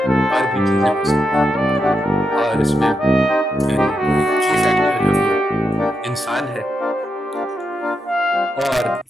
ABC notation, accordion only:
X:1
M:2/4
L:1/8
Q:"Swing" 1/4=119
K:Gm
V:1 name="Accordion"
z [CEG] z [CEG] | z [A,D^F] z [A,DF] | z [B,DG] z [B,DG] | z [CEG] z [CEG] |
z [A,D^F] z [A,DF] | z [B,DG] z [B,DG] | [K:Bb] z [B,DF] z [B,DF] | z [B,DF] z [B,DF] |
z [G,CF] z [G,CF] |]